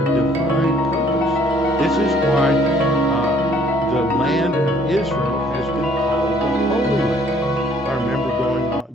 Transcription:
Already playing: C#3 B4
0.06 C#2 C#4 E4 A#4 D#5
0.35 E3 C#5 E5
0.50 C#3 E4 C#5 C#6
0.64 C#4 A#5
0.78 A#5
0.92 C#5 D#5
1.07 F#3 E4
1.21 F#5 A#5
1.35 E5
1.51 E4
1.65 F#5
1.79 C#4 D#4 A#5
1.94 F#3 F#4
2.08 D#5
2.22 C#3 A#4 C#5
2.37 C#4 E4 D#5
2.66 E3 C#5 E5
2.80 C#3 E4 C#5 C#6
2.95 C#4 A#5
3.10 A#5
3.24 C#5 D#5
3.38 F#3 E4
3.52 F#5 A#5
3.68 E5
3.82 E4
3.96 F#5
4.10 C#4 D#4 A#5
4.25 F#3 F#4
4.39 D#5
4.53 C#3 A#4 C#5
4.67 C#2 E4 B4 C#5
4.96 E3 C#5 D#5
5.11 C#3 B4 C#6
5.25 C#4 B5
5.39 G#5
5.53 C#5
5.69 G#3 E4
5.83 E5 B5
5.97 D#5
6.12 E4
6.26 E5
6.41 C#4 D#4 G#5
6.55 G#3 G#4
6.70 C#5
6.84 C#3 B4
6.99 E4 C#5
7.28 E3 C#5 D#5
7.42 C#3 B4 C#6
7.57 C#4 B5
7.71 G#5
7.86 C#5
8.00 G#3 E4
8.14 E5 B5
8.29 D#5
8.43 E4
8.58 E5
8.72 C#4 D#4 G#5

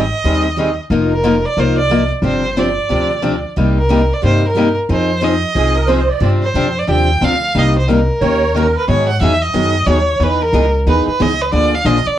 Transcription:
Already playing: G#1 D#5
0.24 D#2 D#3 G3 C4 D#4 G#4
0.56 D#3 G3 C4 D#4 G#4
0.90 F1 F3 A#3 D#4 F4 A#4
1.11 A#4
1.23 F3 A#3 D#4 F4 A#4
1.46 D5
1.57 C2 F3 A#3 D#4 F4 A#4 C5
1.78 D5
1.90 F3 A#3 D#4 F4 A#4
2.22 G1 C3 F3 C4 D4 G4 C5
2.57 C3 F3 C4 D4 G4 D5
2.90 D2 C3 F3 C4 D4 G4
3.22 C3 F3 C4 D4 G4
3.56 C2 C3 G3 A#3 D#4 G4
3.79 A#4
3.89 C3 G3 A#3 D#4 G4
4.13 D5
4.22 G2 C3 G3 A#3 D#4 G4 C5
4.49 A#4
4.55 C3 G3 A#3 D#4 G4
4.89 F2 F3 C4 D#4 G#4 C5
5.21 F3 C4 D#4 G#4 D#5
5.54 C2 F3 C4 D#4 G#4
5.75 A#4
5.87 F3 C4 D#4 G#4 C5
6.09 D5
6.20 G2 C3 F3 C4 D4 G4
6.43 C5
6.54 F2 C3 F3 C4 D4 G4
6.79 D5
6.87 D#2 C3 F3 C4 D4 G4 G5
7.21 D2 C3 F3 C4 D4 G4 F5
7.55 C2 C3 G3 A#3 D#4 G4 D#5
7.79 C5
7.89 C3 G3 A#3 D#4 G4 A#4
8.21 D#2 D#3 A#3 C#4 G4 A#4 C#5
8.54 D#3 A#3 C#4 G4 A#4
8.77 B4
8.88 G#2 D#3 F#3 B3 D#4 G#4 C#5
9.08 F#5
9.20 E2 D#3 F#3 B3 D#4 G#4 E5
9.42 D#5
9.54 F#2 D#3 F#3 B3 D#4 G#4
9.87 D#2 D#3 F#3 B3 D#4 G#4 C#5
10.20 E2 E3 G#3 B3 D#4 G#4 B4
10.42 A#4
10.53 C#2 E3 G#3 B3 D#4 G#4
10.86 D#2 E3 G#3 B3 D#4 G#4 B4
11.07 B4, muted upright bass stroke
11.20 C#2 E3 G#3 B3 D#4 G#4 D#5
11.41 B4
11.52 D2 D3 F3 A#3 D4 G#4 D5
11.75 F5
11.85 A#1 D3 F3 A#3 D4 G#4 D#5
12.06 D5, muted upright bass stroke

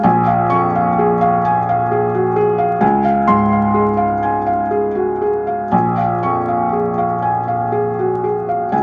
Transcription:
0.03 A#1 G#5
0.27 F5
0.50 F2 C#6
0.75 F5
0.99 G#4
1.21 F5
1.45 G#5
1.69 F5
1.92 G#4
2.14 F#4
2.36 G#4
2.58 F5
2.81 C#2 G#5
3.05 F5
3.28 G#2 C6
3.52 F5
3.74 G#4
3.97 F5
4.23 G#5
4.46 F5
4.71 G#4
4.95 F#4
5.22 G#4
5.47 F5
5.71 A#1 G#5
5.97 F5
6.23 F2 C#6
6.48 F5
6.73 G#4
6.98 F5
7.22 G#5
7.48 F5
7.72 G#4
7.99 F#4
8.24 G#4
8.49 F5
8.72 C#2 G#5

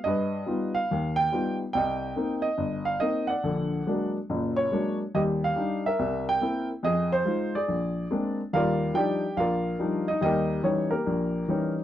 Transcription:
0.04 G2 B4 D#5
0.46 G3 B3 D#4 F4
0.75 F5
0.91 D#2
1.16 G5
1.32 G3 B3 D#4 F4
1.73 C2 D#5 G5
2.16 A#3 C4 D#4
2.42 D#5
2.58 G1
2.85 F5
3.00 A#3 C4 D#4 D#5
3.27 D5 F#5
3.44 A#1 D3
3.87 F#3 G#3 A#3 D4
4.30 F#1 A#2
4.56 C#5
4.72 F#3 G#3 A#3 D4
5.15 D#2 G3 G4 D#5
5.44 F5
5.56 G3 D4 D#4
5.86 A#4 E5
5.99 C2
6.29 G5
6.41 A#3 C4 E4
6.83 F2 G#4 D#5
7.12 C5
7.25 G#3 D#4 F4
7.55 G#4 D5
7.68 A#1
8.11 G#3 A#3 C4 D4
8.53 D#2 G3 F4 A#4 D5 F5
8.94 F3 G3 D4 D#4 G4 D5 G5
9.37 A#1 F4 A#4 D5 F5
9.79 F3 G3 D4 D#4
10.08 D#4 D#5
10.21 D#2 G3 D#4 A#4 D#5
10.25 G4
10.63 E3 G3 C#4 D#4 C#5
10.91 A#3 G4 A#4
11.07 A#1
11.48 E3 G3 C#4 D#4

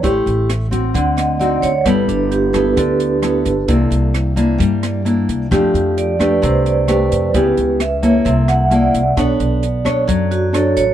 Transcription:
0.03 A1 A3 E4 G4 C5, kick, closed hi-hat
0.26 A1, closed hi-hat
0.50 cross-stick, closed hi-hat
0.71 C4 F#4, kick, closed hi-hat
0.94 D2 D3 F#5, kick, closed hi-hat
1.17 D#5, cross-stick, closed hi-hat
1.40 C4 D#4 F#4 D5, closed hi-hat
1.62 D2 C#5, kick, closed hi-hat
1.85 G1 G3 B3 E4 A4 B4, kick, cross-stick, closed hi-hat
2.08 G1 D4, closed hi-hat
2.31 G4, closed hi-hat
2.53 B3 E4 A4 B4, kick, cross-stick, closed hi-hat
2.77 D2 D3 A4, kick, closed hi-hat
3.00 closed hi-hat
3.22 B3 E4 A4, cross-stick, closed hi-hat
3.45 G1, kick, closed hi-hat
3.68 C2 C3 A#3 D4 E4, kick, closed hi-hat
3.91 C2, closed hi-hat
4.14 cross-stick, closed hi-hat
4.36 A#3 D4 E4, kick, closed hi-hat
4.58 G2 G3, kick, closed hi-hat
4.83 cross-stick, closed hi-hat
5.05 A#3 D4 E4, closed hi-hat
5.29 C2, kick, closed hi-hat
5.51 F2 F3 A3 D4 G4, kick, cross-stick, closed hi-hat
5.74 F2, closed hi-hat
5.98 D5, closed hi-hat
6.19 A3 D4 G4 B4, kick, cross-stick, closed hi-hat
6.42 C2 C3 C5, kick, closed hi-hat
6.66 D5, closed hi-hat
6.88 A3 D4 G4 B4, cross-stick, closed hi-hat
7.11 F2, kick, closed hi-hat
7.34 C#2 C#3 B3 E4 G4, kick, closed hi-hat
7.57 C#2, closed hi-hat
7.80 E5, cross-stick, closed hi-hat
8.03 A#3 E4 A4 C#5, kick, closed hi-hat
8.25 C2 C3 E5, kick, closed hi-hat
8.48 F#5, cross-stick, closed hi-hat
8.71 A#3 E4 A4 D5, closed hi-hat
8.94 C2, kick, closed hi-hat
9.17 B1 B3 D4 A4 C#5, kick, cross-stick, closed hi-hat
9.40 B1, closed hi-hat
9.63 closed hi-hat
9.85 D4 A4 C#5, kick, cross-stick, closed hi-hat
10.08 F#2 F#3, kick, closed hi-hat
10.31 F#4, closed hi-hat
10.53 D4 A4 C#5, cross-stick, closed hi-hat
10.77 A1 C#5, kick, closed hi-hat

